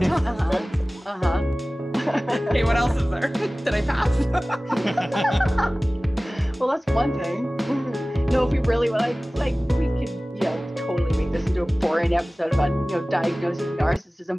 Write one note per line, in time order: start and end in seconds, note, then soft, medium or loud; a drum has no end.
0.00 0.11 F#1 loud
0.00 0.97 F#3 loud
0.00 0.97 C#4 medium
0.00 0.97 E4 medium
0.00 0.97 G#4 medium
0.00 0.97 A4 loud
0.00 snare soft
0.17 kick loud
0.17 closed hi-hat medium
0.39 kick loud
0.39 closed hi-hat medium
0.52 snare loud
0.52 closed hi-hat medium
0.74 kick loud
0.74 closed hi-hat soft
0.89 open hi-hat medium
1.22 1.53 C#2 loud
1.22 1.75 C#3 medium
1.22 1.75 B3 medium
1.22 1.75 E4 medium
1.22 1.75 G#4 medium
1.22 2.24 C#5 loud
1.22 1.75 C#5 loud
1.22 kick loud
1.22 closed hi-hat loud
1.59 closed hi-hat medium
1.79 2.43 C#3 loud
1.79 2.43 B3 medium
1.79 2.43 E4 medium
1.79 2.43 G#4 medium
1.79 2.43 C#5 loud
1.94 snare loud
1.94 closed hi-hat medium
2.29 2.83 G#4 medium
2.29 snare soft
2.29 closed hi-hat medium
2.49 2.62 C#3 loud
2.49 2.62 B3 medium
2.49 2.62 E4 medium
2.49 2.62 G#4 medium
2.49 2.62 C#5 loud
2.49 kick medium
2.63 2.94 G#1 loud
2.63 3.63 C#3 medium
2.63 3.63 B3 medium
2.63 3.63 E4 medium
2.63 3.63 G#4 medium
2.63 3.63 C#5 loud
2.63 kick loud
2.63 closed hi-hat loud
2.87 kick medium
3.00 kick loud
3.00 closed hi-hat medium
3.22 closed hi-hat medium
3.34 snare loud
3.34 closed hi-hat loud
3.58 closed hi-hat soft
3.68 4.00 A#1 medium
3.68 4.02 C#3 medium
3.68 4.02 B3 medium
3.68 4.02 E4 medium
3.68 4.03 G#4 medium
3.68 4.03 C#5 medium
3.68 open hi-hat medium
4.05 4.35 B1 loud
4.05 4.71 B2 loud
4.05 4.71 B3 medium
4.05 4.71 D4 medium
4.05 4.72 A4 medium
4.05 5.07 B4 medium
4.05 4.72 C#5 loud
4.05 kick loud
4.05 closed hi-hat loud
4.42 closed hi-hat medium
4.75 5.46 B2 medium
4.75 5.46 B3 medium
4.75 5.46 D4 medium
4.75 5.46 A4 medium
4.75 5.46 C#5 loud
4.75 snare loud
4.75 closed hi-hat medium
5.12 5.65 C#5 medium
5.12 closed hi-hat medium
5.33 kick medium
5.45 5.76 F#1 loud
5.45 6.62 F#3 loud
5.45 6.62 C#4 medium
5.45 6.62 E4 medium
5.45 6.62 G#4 medium
5.45 6.62 A4 loud
5.45 kick medium
5.45 closed hi-hat loud
5.82 kick loud
5.82 closed hi-hat medium
6.04 kick loud
6.17 snare loud
6.17 closed hi-hat medium
6.39 kick loud
6.39 closed hi-hat soft
6.54 closed hi-hat medium
6.87 7.18 C#2 loud
6.87 7.39 C#3 medium
6.87 7.39 B3 medium
6.87 7.39 E4 medium
6.87 7.40 G#4 medium
6.87 7.89 C#5 loud
6.87 7.40 C#5 loud
6.87 kick loud
6.87 closed hi-hat loud
7.24 closed hi-hat medium
7.43 8.08 C#3 loud
7.43 8.08 B3 medium
7.43 8.08 E4 medium
7.43 8.08 G#4 medium
7.43 8.08 C#5 loud
7.59 snare loud
7.59 closed hi-hat medium
7.93 8.47 G#4 medium
7.93 snare soft
7.93 closed hi-hat medium
8.14 8.26 C#3 loud
8.14 8.26 B3 medium
8.14 8.26 E4 medium
8.14 8.27 G#4 medium
8.14 8.27 C#5 loud
8.14 kick loud
8.27 8.59 G#1 loud
8.27 9.27 C#3 medium
8.27 9.27 B3 medium
8.27 9.28 E4 medium
8.27 9.28 G#4 medium
8.27 9.28 C#5 loud
8.27 kick medium
8.27 closed hi-hat loud
8.51 kick medium
8.64 kick loud
8.64 closed hi-hat medium
8.87 closed hi-hat medium
8.99 snare loud
8.99 closed hi-hat loud
9.23 closed hi-hat soft
9.33 9.65 A#1 medium
9.33 9.67 C#3 medium
9.33 9.67 B3 medium
9.33 9.67 E4 medium
9.33 9.67 G#4 medium
9.33 9.68 C#5 medium
9.33 open hi-hat medium
9.69 10.00 B1 loud
9.69 10.36 B2 medium
9.69 10.36 B3 medium
9.69 10.36 D4 medium
9.69 10.36 A4 medium
9.69 10.72 B4 medium
9.69 10.36 C#5 loud
9.69 kick loud
9.69 closed hi-hat loud
10.07 closed hi-hat medium
10.40 11.11 B2 medium
10.40 11.11 B3 medium
10.40 11.11 D4 medium
10.40 11.10 A4 medium
10.40 11.11 C#5 loud
10.40 snare loud
10.40 closed hi-hat medium
10.76 11.30 C#5 medium
10.76 closed hi-hat medium
10.98 kick medium
11.10 11.41 F#1 loud
11.10 12.26 F#3 loud
11.10 12.26 C#4 medium
11.10 12.27 E4 medium
11.10 12.27 G#4 medium
11.10 12.27 A4 loud
11.10 kick loud
11.10 closed hi-hat loud
11.34 snare soft
11.47 kick loud
11.47 closed hi-hat medium
11.69 kick loud
11.69 closed hi-hat medium
11.82 snare loud
11.82 closed hi-hat medium
12.03 kick loud
12.03 closed hi-hat soft
12.19 open hi-hat medium
12.51 12.83 C#2 loud
12.51 13.04 C#3 medium
12.51 13.04 B3 medium
12.51 13.04 E4 medium
12.51 13.04 G#4 medium
12.51 13.54 C#5 loud
12.51 13.04 C#5 loud
12.51 kick loud
12.51 closed hi-hat loud
12.89 closed hi-hat medium
13.08 13.72 C#3 loud
13.08 13.72 B3 medium
13.08 13.72 E4 medium
13.08 13.73 G#4 medium
13.08 13.73 C#5 loud
13.24 snare loud
13.24 closed hi-hat medium
13.59 13.96 G#4 medium
13.59 snare soft
13.59 closed hi-hat medium
13.79 13.90 C#3 loud
13.79 13.91 B3 medium
13.79 13.91 E4 medium
13.79 13.91 G#4 medium
13.79 13.91 C#5 loud
13.79 kick loud
13.92 13.96 G#1 loud
13.92 13.96 C#3 medium
13.92 13.96 B3 medium
13.92 13.96 E4 medium
13.92 13.96 G#4 medium
13.92 13.96 C#5 loud
13.92 kick medium